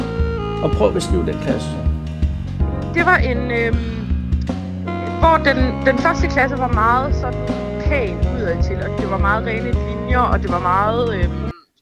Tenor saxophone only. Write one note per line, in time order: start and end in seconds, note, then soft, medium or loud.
0.00 0.39 A#4 loud
0.38 0.99 G#4 loud
1.00 1.26 F4 medium
1.25 1.99 D#4 medium
4.87 5.26 F4 loud
5.25 5.63 D#4 loud
5.62 6.39 C#4 loud
6.37 6.76 B3 loud
6.75 7.13 A#3 loud
7.11 8.24 G#3 loud
8.25 8.48 F#3 medium
8.46 8.63 F3 medium
8.62 8.86 F#3 medium
8.84 9.01 G#3 medium
9.00 9.39 F3 medium
9.37 9.74 F#3 medium
9.75 10.09 G#3 medium
10.13 10.44 A#3 medium
10.44 10.52 A#3 soft
10.50 10.87 B3 medium
11.41 11.49 A3 medium
11.47 11.51 A#3 medium